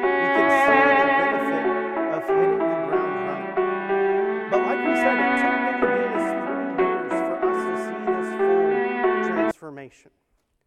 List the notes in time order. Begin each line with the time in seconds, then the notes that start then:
0.03 C#4 F#4
0.35 E4
0.68 D3
1.32 A3 C#4
1.64 F#4
1.96 E4
2.28 E3 G4
2.60 E3 E4
2.92 G3 F#4
3.56 G3 F#4
3.89 G4
4.20 A3
4.53 B3 F#4
4.85 E4
5.18 C#4
5.82 G3 B3
6.15 E4
6.47 C#4
6.78 F#3 F#4
7.11 F#3 E4
7.42 A3 F#4
8.07 A3 F#4
8.39 G4
8.71 B3
9.03 A3 F#4
9.36 A3 E4